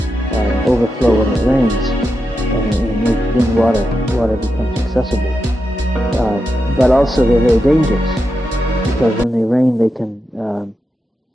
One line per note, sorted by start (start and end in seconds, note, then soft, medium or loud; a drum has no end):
0.00 0.27 B1 medium
0.00 1.33 B3 medium
0.00 0.46 C#4 medium
0.00 4.04 C#4 medium
0.00 0.46 D#4 medium
0.00 4.04 D#4 medium
0.00 0.46 F#4 medium
0.00 4.04 F#4 medium
0.00 0.46 B4 medium
0.00 0.46 C#5 medium
0.00 4.04 C#5 medium
0.00 closed hi-hat medium
0.33 0.61 B1 medium
0.33 closed hi-hat medium
0.50 1.31 C#4 loud
0.50 1.31 D#4 medium
0.50 1.31 F#4 medium
0.50 1.31 B4 medium
0.50 1.31 C#5 loud
0.67 0.81 F#1 medium
0.67 kick loud
0.67 snare loud
0.67 closed hi-hat loud
1.01 1.30 B1 medium
1.01 closed hi-hat medium
1.35 1.64 D#1 loud
1.35 4.06 A#3 medium
1.35 3.02 C#4 medium
1.35 3.02 D#4 medium
1.35 3.02 F#4 medium
1.35 3.02 A#4 medium
1.35 3.02 C#5 medium
1.35 kick loud
1.35 closed hi-hat medium
1.69 1.98 D#1 medium
1.69 closed hi-hat medium
2.03 2.32 D#1 medium
2.03 kick loud
2.03 snare loud
2.03 closed hi-hat loud
2.37 2.66 D#1 medium
2.37 closed hi-hat medium
2.72 3.00 D#1 medium
2.72 kick loud
2.72 closed hi-hat loud
3.05 3.34 D#1 medium
3.05 3.25 C#4 medium
3.05 3.25 D#4 medium
3.05 3.25 F#4 medium
3.05 3.25 A#4 medium
3.05 3.25 C#5 loud
3.05 closed hi-hat medium
3.40 3.68 D#2 medium
3.40 kick loud
3.40 snare loud
3.40 closed hi-hat loud
3.40 high tom medium
3.57 4.04 C#4 medium
3.57 4.04 D#4 medium
3.57 4.04 F#4 medium
3.57 4.04 A#4 medium
3.57 4.04 C#5 medium
3.57 high tom medium
3.74 4.03 D#1 medium
3.74 closed hi-hat medium
3.91 mid tom medium
4.08 4.37 B1 medium
4.08 9.24 F#3 medium
4.08 5.91 A#3 medium
4.08 5.91 B3 medium
4.08 5.91 D#4 medium
4.08 5.91 F#4 medium
4.08 5.91 A#4 medium
4.08 6.78 D#5 medium
4.08 9.24 A#5 medium
4.08 kick loud
4.08 snare soft
4.08 closed hi-hat loud
4.08 riser medium
4.42 4.71 B1 medium
4.42 closed hi-hat medium
4.76 5.05 B1 medium
4.76 kick loud
4.76 snare medium
4.76 closed hi-hat loud
5.11 5.39 B1 loud
5.11 closed hi-hat medium
5.44 5.73 B1 medium
5.44 kick loud
5.44 snare soft
5.44 closed hi-hat loud
5.78 6.07 B1 medium
5.78 closed hi-hat medium
5.95 6.77 A#3 medium
5.95 6.77 B3 medium
5.95 6.77 D#4 medium
5.95 6.77 F#4 medium
5.95 6.77 A#4 loud
6.13 6.27 F#1 medium
6.13 kick loud
6.13 snare medium
6.13 closed hi-hat loud
6.46 6.75 B1 medium
6.46 closed hi-hat medium
6.80 7.09 F#1 loud
6.80 9.15 A#3 medium
6.80 9.15 C#4 medium
6.80 9.15 F#4 medium
6.80 9.15 A#4 medium
6.80 9.24 A#4 medium
6.80 9.15 C#5 medium
6.80 9.24 C#5 medium
6.80 kick loud
6.80 snare medium
6.80 closed hi-hat loud
7.15 7.43 F#1 medium
7.15 closed hi-hat medium
7.49 7.77 F#1 medium
7.49 kick loud
7.49 snare medium
7.49 closed hi-hat medium
7.83 8.12 F#1 loud
7.83 closed hi-hat medium
8.17 8.46 F#1 medium
8.17 kick loud
8.17 snare medium
8.17 closed hi-hat loud
8.51 8.80 F#1 medium
8.51 closed hi-hat medium
8.85 9.00 C#2 medium
8.85 kick loud
8.85 snare medium
8.85 closed hi-hat medium
9.19 9.24 F#1 medium
9.19 9.24 A#3 medium
9.19 9.24 C#4 medium
9.19 9.24 F#4 medium
9.19 9.24 A#4 medium
9.19 9.24 C#5 loud
9.19 closed hi-hat medium